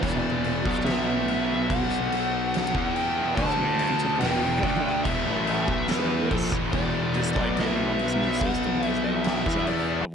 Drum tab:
CC |x-x-x-x-x-x-x-x-|x-x-x-x-x-x-x-x-|x-x-x-x-x-x-x-x-|
SD |----o-------o---|----o--o----o---|----o--o----o---|
BD |o--o----o----o--|o-----o-o--o--oo|o--o----o----o--|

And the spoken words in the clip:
of something that you're still learning or a recent? Uh, Oh, man. contemporary. a, lot. So this, just like getting on this new system, has been a lot. So I've I've